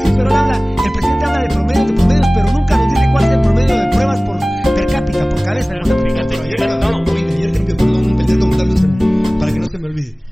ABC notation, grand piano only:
X:1
M:4/4
L:1/8
Q:1/4=124
K:Gmix
V:1 name="Grand piano"
z a2 b a f2 g | z g2 a g e2 f- | f2 g c4 z | [K:Ador] c3 e3 z2 |
z8 |]